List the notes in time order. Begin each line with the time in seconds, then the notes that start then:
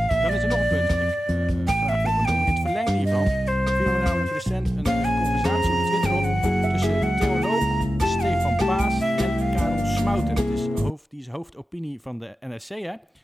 Already playing: F5
0.09 A#1 E5, kick, closed hi-hat
0.29 D5, closed hi-hat
0.50 cross-stick, closed hi-hat
0.71 F2, closed hi-hat
0.89 F2, kick, cross-stick, closed hi-hat
1.09 closed hi-hat
1.29 F2, closed hi-hat
1.49 kick, closed hi-hat
1.67 A1 G5, kick, cross-stick, closed hi-hat
1.88 E5, closed hi-hat
2.06 A5, closed hi-hat
2.25 E2 G5, cross-stick, closed hi-hat
2.47 E2, kick, closed hi-hat
2.65 F5, closed hi-hat
2.87 G2, cross-stick, closed hi-hat
3.05 D#5, closed hi-hat
3.26 C2, kick, closed hi-hat
3.46 C5, closed hi-hat
3.67 cross-stick, closed hi-hat
3.86 C2, closed hi-hat
4.06 F2, kick, cross-stick, closed hi-hat
4.26 closed hi-hat
4.46 B1, closed hi-hat
4.65 kick, closed hi-hat
4.85 A#1 A#3 C#4 G#4 C5 F5, kick, cross-stick, closed hi-hat, shaker
5.04 G#5, closed hi-hat, shaker
5.25 closed hi-hat, shaker
5.44 F2 C#4 G#4 C5 A#5, cross-stick, closed hi-hat, shaker
5.63 F2 F3, kick, closed hi-hat, shaker
5.84 closed hi-hat, shaker
6.03 G1 C#4 G#4 C5 G5, cross-stick, closed hi-hat, shaker
6.23 F#5, closed hi-hat, shaker
6.43 F#1 F#3 A#3 E4 G#4, kick, closed hi-hat, shaker
6.62 E5, closed hi-hat, shaker
6.82 A#3 E4 G#4 E5, cross-stick, closed hi-hat, shaker
7.01 C#2 F#5, closed hi-hat, shaker
7.21 C#2 C#3 A#3 E4 G#4, kick, cross-stick, closed hi-hat, shaker
7.41 A#5, closed hi-hat, shaker
7.61 C#2, closed hi-hat, shaker
7.80 kick, closed hi-hat, shaker
8.00 F1 F3 A3 E4 G4 A5, kick, cross-stick, closed hi-hat, shaker
8.20 F5, closed hi-hat, shaker
8.40 closed hi-hat, shaker
8.59 C2 A3 E4 G4 A5, cross-stick, closed hi-hat, shaker
8.78 C2 C3 G5, kick, closed hi-hat, shaker
8.98 E5, closed hi-hat, shaker
9.18 C2 A3 E4 G4, cross-stick, closed hi-hat, shaker
9.38 F5, closed hi-hat, shaker
9.58 G1 G2 F3 A#3 D4, kick, closed hi-hat, shaker
9.77 closed hi-hat, shaker
9.97 F3 A#3 D4, cross-stick, closed hi-hat, shaker
10.17 D2, closed hi-hat, shaker
10.36 C2 C3 A#3 E4 G#4, kick, cross-stick, closed hi-hat, shaker
10.56 closed hi-hat, shaker
10.77 G#1, closed hi-hat, shaker